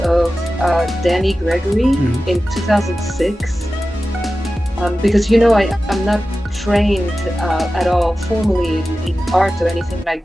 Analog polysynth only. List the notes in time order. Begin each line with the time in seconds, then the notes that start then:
0.04 C#4 D4 E4 A4
0.25 F#3 C#4 D4 E4 F#4
0.58 F#3 C#4 D4 E4 C#5
0.88 F#3 C#4 D4 E4 B4
1.21 F#3 C#4 D4 E4 B4
1.63 F#3 C#4 D4 E4 B4
1.72 G#3 B3 D#4 E4 B4
1.93 G#3 B3 D#4 E4 G#4
2.26 G#3 B3 D#4 E4 D#5
2.56 G#3 B3 D#4 E4 C#5
2.98 G#3 B3 D#4 E4 D#5
3.40 G#3 B3 C#4 E4 B4
3.61 G#3 B3 C#4 E4 A#4
3.94 G#3 B3 C#4 E4 D#5
4.24 G#3 B3 C#4 E4 C#5
4.57 B3 E4
4.99 F#3 B3 C#4 D#4 B4
5.29 F#3 B3 C#4 D#4 G#4
5.61 F#3 B3 C#4 D#4 C#5
5.92 F#3 B3 C#4 D#4 B4
6.24 F#3 B3 C#4 D#4 B4
6.66 F#3 B3 C#4 D#4 B4
6.76 F#3 C#4 D4 E4 A4
6.97 F#3 C#4 D4 E4 F#4
7.29 F#3 C#4 D4 E4 C#5
7.60 F#3 C#4 D4 E4 B4
7.92 F#3 C#4 D4 E4 B4
8.34 F#3 C#4 D4 E4 B4
8.44 G#3 B3 D#4 E4 B4
8.65 G#3 B3 D#4 E4 G#4
8.97 G#3 B3 D#4 E4 D#5
9.28 G#3 B3 D#4 E4 C#5
9.60 G#3 B3 D#4 E4 C#5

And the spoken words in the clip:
of uh, Danny Gregory Mhm. in 2006. Um, because, you know, I, I'm not trained uh, at all formally in, in art or anything like